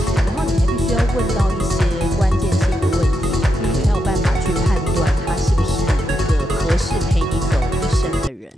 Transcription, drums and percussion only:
0.07 closed hi-hat, maracas
0.17 kick, clap, closed hi-hat, maracas
0.27 cross-stick, closed hi-hat, maracas
0.38 open hi-hat
0.48 closed hi-hat, maracas
0.58 kick, closed hi-hat, maracas
0.67 cross-stick, closed hi-hat, maracas
0.78 open hi-hat
0.88 closed hi-hat, maracas
0.99 kick, clap, closed hi-hat, maracas
1.09 cross-stick, closed hi-hat, maracas
1.19 open hi-hat
1.29 closed hi-hat, maracas
1.39 kick, cross-stick, closed hi-hat, maracas
1.50 closed hi-hat, maracas
1.60 open hi-hat
1.70 closed hi-hat, maracas
1.80 kick, cross-stick, clap, closed hi-hat, maracas
1.91 closed hi-hat, maracas
2.01 open hi-hat
2.11 closed hi-hat, maracas
2.21 kick, cross-stick, closed hi-hat, maracas
2.31 closed hi-hat, maracas
2.42 open hi-hat
2.52 cross-stick, closed hi-hat, maracas
2.62 kick, clap, closed hi-hat, maracas
2.71 closed hi-hat, maracas
2.82 open hi-hat
2.93 cross-stick, closed hi-hat, maracas
3.03 kick, closed hi-hat, maracas
3.13 closed hi-hat, maracas
3.23 open hi-hat
3.33 cross-stick, closed hi-hat, maracas
3.44 kick, clap, closed hi-hat, maracas
3.54 closed hi-hat, maracas
3.64 cross-stick, open hi-hat
3.74 closed hi-hat, maracas
3.84 kick, closed hi-hat, maracas
3.95 closed hi-hat, maracas
4.05 cross-stick, open hi-hat
4.15 closed hi-hat, maracas
4.25 kick, clap, closed hi-hat, maracas
4.35 closed hi-hat, maracas
4.46 cross-stick, open hi-hat
4.56 closed hi-hat, maracas
4.66 kick, closed hi-hat, maracas
4.76 cross-stick, closed hi-hat, maracas
4.86 open hi-hat
4.96 closed hi-hat, maracas
5.07 kick, clap, closed hi-hat, maracas
5.16 cross-stick, closed hi-hat, maracas
5.27 open hi-hat
5.37 closed hi-hat, maracas
5.47 kick, closed hi-hat, maracas
5.58 cross-stick, closed hi-hat, maracas
5.68 open hi-hat
5.78 closed hi-hat, maracas
5.88 kick, cross-stick, clap, closed hi-hat, maracas
5.99 closed hi-hat, maracas
6.09 open hi-hat
6.19 closed hi-hat, maracas
6.29 kick, closed hi-hat, maracas
6.40 closed hi-hat, maracas
6.50 cross-stick, open hi-hat
6.60 closed hi-hat, maracas
6.70 kick, clap, closed hi-hat, maracas
6.80 cross-stick, closed hi-hat, maracas
6.91 open hi-hat
7.01 closed hi-hat, maracas
7.11 kick, closed hi-hat, maracas
7.21 cross-stick, closed hi-hat, maracas
7.31 open hi-hat
7.42 closed hi-hat, maracas
7.52 kick, clap, closed hi-hat, maracas
7.62 cross-stick, closed hi-hat, maracas
7.72 open hi-hat
7.82 closed hi-hat, maracas
7.93 kick, cross-stick, closed hi-hat, maracas
8.03 closed hi-hat, maracas
8.13 open hi-hat
8.23 closed hi-hat, maracas

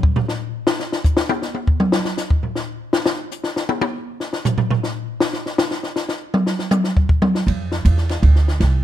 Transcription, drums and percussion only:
0.03 kick
0.16 floor tom
0.28 snare
0.67 snare
0.79 snare
0.92 snare
1.04 kick, hi-hat pedal
1.17 snare
1.29 high tom
1.42 snare
1.54 high tom
1.67 kick
1.80 mid tom
1.92 snare
2.05 snare
2.17 snare, hi-hat pedal
2.30 kick
2.43 floor tom
2.55 snare
2.93 snare
3.06 snare
3.31 hi-hat pedal
3.44 snare
3.56 snare
3.69 high tom
3.81 high tom
4.20 snare
4.33 snare
4.45 floor tom, hi-hat pedal
4.58 floor tom
4.71 floor tom
4.83 snare
5.20 snare
5.33 snare
5.46 snare
5.58 snare, hi-hat pedal
5.71 snare
5.83 snare
5.96 snare
6.09 snare
6.34 mid tom
6.46 snare
6.59 snare
6.71 hi-hat pedal, mid tom
6.84 snare
6.97 kick
7.09 kick
7.22 mid tom
7.35 snare
7.48 ride
7.72 snare
7.85 hi-hat pedal, ride
7.97 snare
8.09 snare, ride
8.23 ride
8.36 snare
8.48 snare
8.60 snare, ride

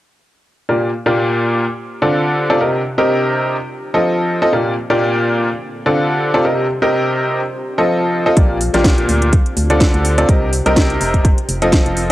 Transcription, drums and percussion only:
8.37 kick, closed hi-hat
8.61 open hi-hat
8.74 snare, closed hi-hat
8.84 kick, snare, closed hi-hat
8.98 closed hi-hat
9.09 open hi-hat
9.22 closed hi-hat
9.33 kick, closed hi-hat
9.46 closed hi-hat
9.57 open hi-hat
9.70 closed hi-hat
9.80 kick, snare, closed hi-hat
9.94 closed hi-hat
10.05 open hi-hat
10.18 closed hi-hat
10.29 kick, closed hi-hat
10.53 open hi-hat
10.66 closed hi-hat
10.76 kick, snare, closed hi-hat
10.90 closed hi-hat
11.01 open hi-hat
11.14 kick, closed hi-hat
11.25 kick, closed hi-hat
11.38 closed hi-hat
11.49 open hi-hat
11.62 closed hi-hat
11.72 kick, snare, closed hi-hat
11.86 closed hi-hat
11.97 open hi-hat

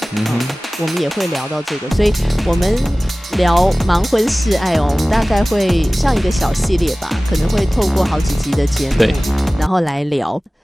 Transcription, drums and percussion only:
0.02 kick, snare, closed hi-hat, tambourine
0.17 snare, closed hi-hat, tambourine
0.26 snare, open hi-hat
0.40 snare, open hi-hat, tambourine
0.49 kick, snare, closed hi-hat, tambourine
0.64 snare, closed hi-hat, tambourine
0.73 snare, open hi-hat
0.88 snare, closed hi-hat, tambourine
0.97 kick, snare, closed hi-hat
1.11 snare, closed hi-hat, tambourine
1.20 snare, open hi-hat
1.35 snare, closed hi-hat, tambourine
1.68 snare
1.91 kick, closed hi-hat, ride, tambourine
2.06 closed hi-hat, tambourine
2.14 open hi-hat, ride, tambourine
2.30 ride, tambourine
2.38 kick, snare, closed hi-hat, ride
2.53 closed hi-hat, ride, tambourine
2.62 open hi-hat, ride, tambourine
2.76 closed hi-hat, ride, tambourine
2.86 kick, closed hi-hat, ride, tambourine
3.00 snare, closed hi-hat, tambourine
3.09 open hi-hat, ride, tambourine
3.24 closed hi-hat, tambourine
3.33 kick, snare, closed hi-hat, ride
3.47 closed hi-hat, ride, tambourine
3.56 open hi-hat, ride, tambourine
3.71 closed hi-hat, tambourine
3.80 kick, closed hi-hat, ride, tambourine
3.95 closed hi-hat, tambourine
4.04 open hi-hat, ride, tambourine
4.18 open hi-hat, tambourine
4.27 kick, snare, closed hi-hat, ride, tambourine
4.42 closed hi-hat, ride, tambourine
4.51 open hi-hat, ride, tambourine
4.66 closed hi-hat, ride, tambourine
4.75 kick, closed hi-hat, ride, tambourine
4.89 snare, closed hi-hat, tambourine
4.98 open hi-hat, ride, tambourine
5.13 snare, closed hi-hat, tambourine
5.22 kick, snare, closed hi-hat, ride, tambourine
5.36 closed hi-hat, tambourine
5.45 open hi-hat, ride, tambourine
5.60 closed hi-hat, tambourine
5.69 kick, closed hi-hat, ride, tambourine
5.84 closed hi-hat, tambourine
5.93 open hi-hat, ride, tambourine
6.07 ride, tambourine
6.16 kick, snare, closed hi-hat, ride
6.31 closed hi-hat, ride, tambourine
6.40 open hi-hat, ride, tambourine
6.54 closed hi-hat, ride, tambourine
6.64 kick, closed hi-hat, ride, tambourine
6.78 snare, closed hi-hat, tambourine
6.87 open hi-hat, ride, tambourine
7.02 closed hi-hat, tambourine
7.11 kick, snare, closed hi-hat, ride, tambourine
7.25 closed hi-hat, ride, tambourine
7.35 open hi-hat, ride, tambourine
7.49 closed hi-hat, tambourine
7.57 kick, closed hi-hat, ride, tambourine
7.73 closed hi-hat, tambourine
7.81 open hi-hat, ride, tambourine
7.96 open hi-hat, tambourine
8.05 kick, snare, closed hi-hat, tambourine
8.20 closed hi-hat, ride, tambourine
8.29 open hi-hat, ride, tambourine
8.43 closed hi-hat, ride, tambourine
8.52 kick, closed hi-hat, ride, tambourine
8.67 snare, closed hi-hat, tambourine
8.76 snare, open hi-hat, ride, tambourine
8.91 snare, closed hi-hat, ride, tambourine
9.00 kick, snare, closed hi-hat, ride, tambourine
9.14 snare, closed hi-hat, ride, tambourine
9.24 open hi-hat, ride, tambourine
9.38 closed hi-hat, ride, tambourine
9.47 kick, closed hi-hat, ride, tambourine
9.62 closed hi-hat, tambourine

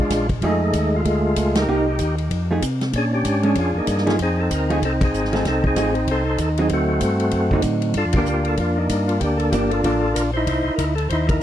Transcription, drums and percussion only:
0.10 kick, snare, hi-hat pedal, ride
0.29 kick, ride
0.42 kick, ride
0.73 kick, hi-hat pedal, ride
1.05 kick, ride
1.36 kick, hi-hat pedal, ride
1.55 snare, ride
1.99 kick, hi-hat pedal, ride
2.18 ride
2.31 kick, ride
2.62 kick, hi-hat pedal, ride
2.81 snare, ride
2.93 kick, ride
3.25 kick, hi-hat pedal, ride
3.43 ride
3.55 kick, ride
3.87 kick, hi-hat pedal, ride
3.98 snare
4.07 snare, ride
4.19 kick, ride
4.51 kick, hi-hat pedal, ride
4.70 ride
4.82 kick, ride
5.01 kick, ride
5.14 hi-hat pedal
5.25 snare
5.33 snare, ride
5.45 kick, snare, ride
5.64 kick
5.76 kick, hi-hat pedal, ride
5.95 ride
6.08 kick, ride
6.38 kick, hi-hat pedal, ride
6.58 ride
6.69 kick, ride
7.01 kick, hi-hat pedal, ride
7.20 ride
7.31 kick, ride
7.51 kick
7.62 kick, hi-hat pedal, ride
7.82 ride
7.94 kick, ride
8.13 kick, ride
8.26 hi-hat pedal
8.45 ride
8.57 kick, ride
8.89 kick, hi-hat pedal, ride
9.09 ride
9.21 kick, ride
9.40 ride
9.52 kick, hi-hat pedal, ride
9.71 ride
9.84 kick, ride
10.15 kick, hi-hat pedal, ride
10.47 kick, ride
10.78 kick, hi-hat pedal, ride
10.98 ride
11.10 kick, ride
11.29 kick, ride

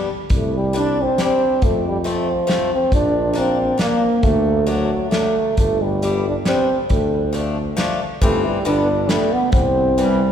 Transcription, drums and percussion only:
0.30 kick, closed hi-hat
0.75 closed hi-hat
1.18 snare, closed hi-hat
1.62 kick, closed hi-hat
2.07 closed hi-hat
2.49 snare, closed hi-hat
2.92 kick, closed hi-hat
3.36 closed hi-hat
3.79 snare, closed hi-hat
4.23 kick, closed hi-hat
4.67 closed hi-hat
5.12 snare, closed hi-hat
5.57 kick, closed hi-hat
6.02 closed hi-hat
6.45 snare, closed hi-hat
6.90 kick, closed hi-hat
7.34 closed hi-hat
7.78 snare, closed hi-hat
8.22 kick, closed hi-hat
8.65 closed hi-hat
9.09 snare, closed hi-hat
9.52 kick, closed hi-hat
9.98 closed hi-hat

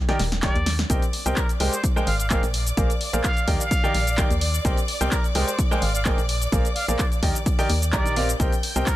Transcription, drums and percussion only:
0.09 snare, closed hi-hat
0.19 snare, open hi-hat
0.32 snare, closed hi-hat
0.42 kick, snare, clap, closed hi-hat
0.56 closed hi-hat
0.66 snare, open hi-hat
0.79 snare
0.90 kick, closed hi-hat, shaker
1.02 closed hi-hat, shaker
1.13 open hi-hat
1.26 closed hi-hat, shaker
1.36 kick, clap, closed hi-hat, shaker
1.49 closed hi-hat, shaker
1.60 open hi-hat
1.73 closed hi-hat, shaker
1.84 kick, closed hi-hat, shaker
1.97 shaker
2.07 open hi-hat
2.20 closed hi-hat, shaker
2.30 kick, clap, closed hi-hat, shaker
2.43 closed hi-hat, shaker
2.54 open hi-hat
2.66 closed hi-hat, shaker
2.77 kick, closed hi-hat, shaker
2.90 closed hi-hat, shaker
3.01 open hi-hat
3.13 closed hi-hat, shaker
3.24 kick, clap, closed hi-hat, shaker
3.37 closed hi-hat, shaker
3.48 kick, open hi-hat
3.60 closed hi-hat, shaker
3.71 kick, closed hi-hat, shaker
3.84 shaker
3.94 open hi-hat
4.07 closed hi-hat, shaker
4.17 kick, clap, closed hi-hat, shaker
4.30 closed hi-hat, shaker
4.41 open hi-hat
4.54 closed hi-hat, shaker
4.65 kick, closed hi-hat, shaker
4.77 closed hi-hat, shaker
4.88 open hi-hat
5.01 closed hi-hat, shaker
5.11 kick, clap, closed hi-hat, shaker
5.24 closed hi-hat, shaker
5.35 open hi-hat
5.48 closed hi-hat, shaker
5.59 kick, closed hi-hat, shaker
5.72 shaker
5.82 open hi-hat
5.95 closed hi-hat, shaker
6.05 kick, clap, closed hi-hat, shaker
6.18 closed hi-hat, shaker
6.29 open hi-hat
6.42 closed hi-hat, shaker
6.52 kick, closed hi-hat, shaker
6.65 closed hi-hat, shaker
6.76 open hi-hat
6.88 closed hi-hat, shaker
6.99 kick, clap, closed hi-hat, shaker
7.12 closed hi-hat, shaker
7.23 kick, open hi-hat
7.35 closed hi-hat, shaker
7.46 kick, closed hi-hat, shaker
7.59 open hi-hat, shaker
7.70 open hi-hat
7.82 closed hi-hat, shaker
7.92 kick, clap, closed hi-hat, shaker
8.06 closed hi-hat, shaker
8.16 open hi-hat
8.29 closed hi-hat, shaker
8.40 kick, closed hi-hat, shaker
8.52 closed hi-hat, shaker
8.63 open hi-hat
8.76 closed hi-hat, shaker
8.86 kick, clap, closed hi-hat, shaker

